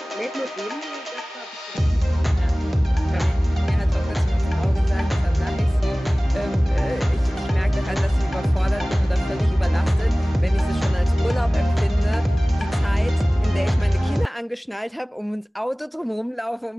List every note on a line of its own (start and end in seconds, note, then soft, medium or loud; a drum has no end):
0.00 1.27 C3 medium
0.00 1.27 F3 medium
0.00 0.10 G3 medium
0.00 0.11 A#3 medium
0.00 0.11 D#4 medium
0.00 1.27 F4 medium
0.00 0.12 G4 medium
0.00 riser medium
0.10 0.32 G3 medium
0.10 0.29 G3 loud
0.10 0.33 A#3 medium
0.10 0.29 A#3 medium
0.10 0.29 D#4 medium
0.10 0.33 D#4 medium
0.10 0.33 G4 medium
0.10 0.29 A#4 medium
0.10 0.29 D#5 loud
0.10 snare loud
0.10 open hi-hat loud
0.23 snare medium
0.23 closed hi-hat soft
0.34 0.56 G3 medium
0.34 0.53 G3 loud
0.34 0.56 A#3 medium
0.34 0.53 A#3 medium
0.34 0.53 D#4 medium
0.34 0.57 D#4 medium
0.34 0.57 G4 medium
0.34 0.53 A#4 medium
0.34 0.53 D#5 loud
0.34 snare loud
0.34 closed hi-hat medium
0.47 snare medium
0.47 closed hi-hat soft
0.57 0.80 G3 medium
0.57 0.77 G3 loud
0.57 0.80 A#3 medium
0.57 0.77 A#3 medium
0.57 0.77 D#4 medium
0.57 0.81 D#4 medium
0.57 0.81 G4 medium
0.57 0.77 A#4 medium
0.57 0.77 D#5 loud
0.57 snare loud
0.57 open hi-hat loud
0.70 snare medium
0.70 closed hi-hat soft
0.70 high woodblock medium
0.81 1.04 G3 medium
0.81 1.00 G3 loud
0.81 1.04 A#3 medium
0.81 1.00 A#3 medium
0.81 1.00 D#4 medium
0.81 1.05 D#4 medium
0.81 1.05 G4 medium
0.81 1.00 A#4 medium
0.81 1.00 D#5 loud
0.81 snare loud
0.81 closed hi-hat medium
0.81 reverse cymbal medium
0.94 snare medium
0.94 closed hi-hat soft
1.05 1.28 G3 medium
1.05 1.24 G3 loud
1.05 1.28 A#3 medium
1.05 1.24 A#3 medium
1.05 1.24 D#4 medium
1.05 1.28 D#4 medium
1.05 1.29 G4 medium
1.05 1.24 A#4 medium
1.05 1.24 D#5 loud
1.05 snare loud
1.05 open hi-hat loud
1.18 snare loud
1.18 closed hi-hat soft
1.18 high woodblock medium
1.30 1.48 G3 loud
1.30 1.48 A#3 medium
1.30 1.48 D#4 medium
1.30 1.48 A#4 medium
1.30 1.48 D#5 loud
1.54 1.72 G3 loud
1.54 1.72 A#3 medium
1.54 1.72 D#4 medium
1.54 1.72 A#4 medium
1.54 1.72 D#5 loud
1.78 1.99 D#2 loud
1.78 5.55 A#2 medium
1.78 13.17 D#3 medium
1.78 1.96 G3 medium
1.78 13.17 G3 medium
1.78 1.96 A#3 medium
1.78 1.96 D#4 medium
1.78 13.17 D#4 medium
1.78 13.17 G4 medium
1.78 1.96 A#4 medium
1.78 1.96 D#5 loud
1.78 kick loud
1.78 closed hi-hat loud
1.78 crash loud
1.78 impact medium
1.90 closed hi-hat soft
2.01 2.35 D#2 loud
2.01 2.19 G3 medium
2.01 2.19 A#3 medium
2.01 2.19 D#4 medium
2.01 2.19 A#4 medium
2.01 2.19 C5 medium
2.01 open hi-hat loud
2.13 closed hi-hat soft
2.25 kick loud
2.25 clap loud
2.25 closed hi-hat loud
2.37 2.82 D#2 loud
2.37 2.82 G3 medium
2.37 2.82 A#3 medium
2.37 2.82 D#4 medium
2.37 2.82 A#4 medium
2.37 2.82 F5 medium
2.37 closed hi-hat soft
2.49 open hi-hat loud
2.61 closed hi-hat soft
2.73 kick loud
2.73 closed hi-hat loud
2.85 3.18 D#2 loud
2.85 3.18 G3 medium
2.85 3.18 A#3 medium
2.85 3.18 D#4 medium
2.85 3.18 A#4 medium
2.85 3.18 G5 loud
2.85 closed hi-hat soft
2.97 open hi-hat loud
2.97 high woodblock medium
3.09 closed hi-hat soft
3.20 3.54 D#2 medium
3.20 3.53 G3 medium
3.20 3.53 A#3 medium
3.20 3.53 D#4 medium
3.20 3.53 A#4 medium
3.20 3.53 F5 loud
3.20 kick loud
3.20 clap loud
3.20 closed hi-hat loud
3.32 closed hi-hat soft
3.44 open hi-hat loud
3.56 3.66 D#2 loud
3.56 3.65 G3 medium
3.56 3.65 A#3 medium
3.56 3.65 D#4 medium
3.56 3.65 A#4 medium
3.56 3.65 F5 medium
3.56 closed hi-hat soft
3.68 3.90 D#2 loud
3.68 3.86 G3 loud
3.68 3.86 A#3 medium
3.68 3.86 D#4 medium
3.68 3.86 A#4 medium
3.68 3.86 D#5 loud
3.68 kick loud
3.68 closed hi-hat medium
3.68 high woodblock medium
3.80 closed hi-hat soft
3.92 4.25 D#2 loud
3.92 4.10 G3 medium
3.92 4.10 A#3 medium
3.92 4.10 D#4 medium
3.92 4.10 A#4 medium
3.92 4.10 C5 medium
3.92 open hi-hat loud
4.04 closed hi-hat soft
4.16 kick loud
4.16 clap loud
4.16 closed hi-hat medium
4.28 4.73 D#2 loud
4.28 4.72 G3 medium
4.28 4.72 A#3 medium
4.28 4.72 D#4 medium
4.28 4.72 A#4 medium
4.28 4.72 F5 loud
4.28 4.72 F5 medium
4.28 closed hi-hat soft
4.40 open hi-hat loud
4.52 closed hi-hat soft
4.52 high woodblock medium
4.63 kick loud
4.63 closed hi-hat loud
4.75 5.09 D#2 loud
4.75 5.08 G3 medium
4.75 5.08 A#3 medium
4.75 5.08 D#4 medium
4.75 5.08 A#4 medium
4.75 5.08 G5 loud
4.75 closed hi-hat soft
4.87 open hi-hat loud
4.99 closed hi-hat soft
4.99 high woodblock medium
5.11 5.44 D#2 medium
5.11 5.44 G3 medium
5.11 5.44 A#3 medium
5.11 5.44 D#4 medium
5.11 5.44 A#4 medium
5.11 5.44 F5 loud
5.11 kick loud
5.11 clap loud
5.11 closed hi-hat medium
5.23 closed hi-hat soft
5.35 open hi-hat loud
5.47 5.56 D#2 loud
5.47 5.56 G3 medium
5.47 5.56 A#3 medium
5.47 5.56 D#4 medium
5.47 5.56 A#4 medium
5.47 5.56 F5 medium
5.47 closed hi-hat soft
5.59 5.80 C2 loud
5.59 9.36 C3 medium
5.59 5.77 G3 medium
5.59 5.77 C4 medium
5.59 5.77 D#4 medium
5.59 5.77 C5 medium
5.59 5.77 D#5 loud
5.59 kick loud
5.59 closed hi-hat medium
5.71 closed hi-hat soft
5.82 6.16 C2 loud
5.82 6.00 G3 medium
5.82 6.00 C4 medium
5.82 6.00 D#4 medium
5.82 6.00 C5 medium
5.82 6.00 D5 medium
5.82 open hi-hat loud
5.94 closed hi-hat soft
6.06 kick loud
6.06 clap loud
6.06 closed hi-hat medium
6.18 6.63 C2 medium
6.18 6.63 G3 medium
6.18 6.63 C4 medium
6.18 6.63 D#4 medium
6.18 6.63 C5 medium
6.18 6.63 F5 medium
6.18 6.63 F5 loud
6.18 closed hi-hat soft
6.30 open hi-hat loud
6.42 closed hi-hat soft
6.54 kick loud
6.54 closed hi-hat medium
6.66 6.99 C2 loud
6.66 6.99 G3 medium
6.66 6.99 C4 medium
6.66 6.99 D#4 medium
6.66 6.99 C5 medium
6.66 6.99 G5 medium
6.66 6.99 G5 loud
6.66 closed hi-hat soft
6.78 open hi-hat loud
6.78 high woodblock medium
6.90 closed hi-hat soft
7.01 7.35 C2 medium
7.01 7.34 G3 loud
7.01 7.34 C4 medium
7.01 7.34 D#4 medium
7.01 7.34 C5 medium
7.01 7.34 F5 loud
7.01 kick loud
7.01 clap loud
7.01 closed hi-hat medium
7.13 closed hi-hat soft
7.25 open hi-hat loud
7.37 7.47 C2 loud
7.37 7.46 G3 medium
7.37 7.46 C4 medium
7.37 7.46 D#4 medium
7.37 7.46 C5 medium
7.37 7.46 F5 medium
7.37 closed hi-hat soft
7.49 7.71 C2 loud
7.49 7.67 G3 medium
7.49 7.67 C4 medium
7.49 7.67 D#4 medium
7.49 7.67 C5 medium
7.49 7.67 D#5 loud
7.49 kick loud
7.49 closed hi-hat medium
7.49 high woodblock medium
7.61 closed hi-hat soft
7.73 8.06 C2 loud
7.73 7.91 G3 medium
7.73 7.91 C4 medium
7.73 7.91 D#4 medium
7.73 7.91 C5 medium
7.73 7.91 D5 medium
7.73 open hi-hat loud
7.85 clap soft
7.85 closed hi-hat soft
7.97 kick loud
7.97 clap loud
7.97 closed hi-hat medium
8.09 8.54 C2 loud
8.09 8.53 G3 medium
8.09 8.53 C4 medium
8.09 8.53 D#4 medium
8.09 8.53 C5 medium
8.09 8.53 F5 medium
8.09 closed hi-hat soft
8.21 open hi-hat loud
8.32 closed hi-hat soft
8.32 high woodblock medium
8.44 kick loud
8.44 closed hi-hat medium
8.56 8.78 C2 loud
8.56 8.78 G3 medium
8.56 8.78 C4 medium
8.56 8.78 D#4 medium
8.56 8.78 C5 medium
8.56 8.78 G5 loud
8.56 closed hi-hat soft
8.68 open hi-hat loud
8.80 9.13 C2 loud
8.80 9.13 G3 medium
8.80 9.13 C4 medium
8.80 9.13 D#4 medium
8.80 9.13 C5 medium
8.80 9.13 F5 medium
8.80 closed hi-hat soft
8.80 high woodblock medium
8.92 kick loud
8.92 clap loud
8.92 closed hi-hat medium
9.04 closed hi-hat soft
9.16 9.37 C2 medium
9.16 9.37 G3 medium
9.16 9.37 C4 medium
9.16 9.37 D#4 medium
9.16 9.37 C5 medium
9.16 9.37 F5 loud
9.16 open hi-hat loud
9.28 closed hi-hat soft
9.38 9.61 D#2 loud
9.38 13.17 A#2 medium
9.38 10.79 G3 medium
9.38 9.58 G3 medium
9.38 10.79 A#3 medium
9.38 9.58 A#3 medium
9.38 9.58 D#4 medium
9.38 10.80 D#4 medium
9.38 10.80 G4 medium
9.38 9.58 A#4 medium
9.38 9.58 D#5 loud
9.38 kick loud
9.38 closed hi-hat medium
9.52 closed hi-hat soft
9.63 9.97 D#2 loud
9.63 9.81 G3 medium
9.63 9.81 A#3 medium
9.63 9.81 D#4 medium
9.63 9.81 A#4 medium
9.63 9.81 C5 medium
9.63 open hi-hat loud
9.75 closed hi-hat soft
9.87 kick loud
9.87 clap loud
9.87 closed hi-hat medium
9.99 10.44 D#2 loud
9.99 10.44 G3 medium
9.99 10.44 A#3 medium
9.99 10.44 D#4 medium
9.99 10.44 A#4 medium
9.99 10.44 F5 medium
9.99 closed hi-hat soft
10.11 open hi-hat loud
10.23 closed hi-hat soft
10.35 kick loud
10.35 closed hi-hat medium
10.47 10.80 D#2 loud
10.47 10.80 G3 medium
10.47 10.80 A#3 medium
10.47 10.80 D#4 medium
10.47 10.80 A#4 medium
10.47 10.80 G5 loud
10.47 closed hi-hat soft
10.59 10.76 D#5 loud
10.59 open hi-hat loud
10.59 high woodblock medium
10.71 closed hi-hat soft
10.82 11.16 D#2 medium
10.82 11.27 G3 medium
10.82 11.15 G3 loud
10.82 11.27 A#3 medium
10.82 11.15 A#3 medium
10.82 11.15 D#4 medium
10.82 11.27 D#4 medium
10.82 11.27 G4 medium
10.82 11.15 A#4 medium
10.82 11.15 F5 loud
10.82 kick loud
10.82 clap loud
10.82 closed hi-hat medium
10.94 closed hi-hat soft
11.06 open hi-hat loud
11.18 11.28 D#2 medium
11.18 11.27 G3 medium
11.18 11.27 A#3 medium
11.18 11.27 D#4 medium
11.18 11.27 A#4 medium
11.18 11.27 F5 medium
11.18 closed hi-hat soft
11.29 11.51 D#2 loud
11.29 12.69 G3 medium
11.29 11.48 G3 medium
11.29 12.70 A#3 medium
11.29 11.48 A#3 medium
11.29 11.48 D#4 medium
11.29 12.70 D#4 medium
11.29 12.71 G4 medium
11.29 11.48 A#4 medium
11.29 11.48 D#5 loud
11.29 kick loud
11.29 closed hi-hat medium
11.29 high woodblock medium
11.42 closed hi-hat soft
11.54 11.87 D#2 loud
11.54 11.72 G3 medium
11.54 11.72 A#3 medium
11.54 11.72 D#4 medium
11.54 11.72 A#4 medium
11.54 11.72 C5 medium
11.54 11.71 F5 medium
11.54 open hi-hat loud
11.66 closed hi-hat soft
11.77 kick loud
11.77 clap loud
11.77 closed hi-hat medium
11.89 12.35 D#2 loud
11.89 12.34 G3 medium
11.89 12.34 A#3 medium
11.89 12.34 D#4 medium
11.89 12.34 A#4 medium
11.89 12.07 D#5 medium
11.89 12.34 F5 medium
11.89 12.34 F5 loud
11.89 closed hi-hat soft
12.01 open hi-hat loud
12.13 closed hi-hat soft
12.13 high woodblock medium
12.25 12.33 F5 medium
12.25 kick loud
12.25 closed hi-hat medium
12.37 12.71 D#2 loud
12.37 12.70 G3 medium
12.37 12.70 A#3 medium
12.37 12.70 D#4 medium
12.37 12.70 A#4 medium
12.37 12.45 F5 medium
12.37 12.70 G5 loud
12.37 closed hi-hat soft
12.49 open hi-hat loud
12.61 closed hi-hat soft
12.61 high woodblock medium
12.72 13.06 D#2 loud
12.72 13.17 G3 medium
12.72 13.06 G3 medium
12.72 13.18 A#3 medium
12.72 13.06 A#3 medium
12.72 13.06 D#4 medium
12.72 13.18 D#4 medium
12.72 13.18 G4 medium
12.72 13.06 A#4 medium
12.72 13.06 F5 loud
12.72 kick loud
12.72 clap loud
12.72 closed hi-hat medium
12.85 closed hi-hat soft
12.97 open hi-hat loud
13.09 13.18 D#2 medium
13.09 13.18 G3 medium
13.09 13.18 A#3 medium
13.09 13.18 D#4 medium
13.09 13.18 A#4 medium
13.09 13.18 F5 medium
13.09 closed hi-hat soft
13.19 13.42 F2 loud
13.19 14.25 C3 medium
13.19 14.25 F3 medium
13.19 14.25 G#3 medium
13.19 13.38 G#3 medium
13.19 14.25 G#3 medium
13.19 14.25 C4 medium
13.19 13.38 C4 medium
13.19 13.38 F4 medium
13.19 14.25 F4 medium
13.19 14.25 G#4 medium
13.19 13.38 C5 medium
13.19 13.38 F5 loud
13.19 13.39 F5 loud
13.19 kick loud
13.19 closed hi-hat loud
13.32 closed hi-hat soft
13.44 13.78 F2 loud
13.44 13.62 G#3 medium
13.44 13.62 C4 medium
13.44 13.62 F4 medium
13.44 13.62 C5 medium
13.44 13.62 D#5 medium
13.44 open hi-hat loud
13.56 closed hi-hat soft
13.68 kick loud
13.68 clap loud
13.68 closed hi-hat medium
13.80 14.25 F2 loud
13.80 14.25 G#3 medium
13.80 14.25 C4 medium
13.80 14.25 F4 medium
13.80 14.25 C5 medium
13.80 14.25 G5 medium
13.80 14.25 G5 loud
13.80 closed hi-hat soft
13.92 open hi-hat loud
14.04 closed hi-hat soft
14.16 kick loud
14.16 closed hi-hat loud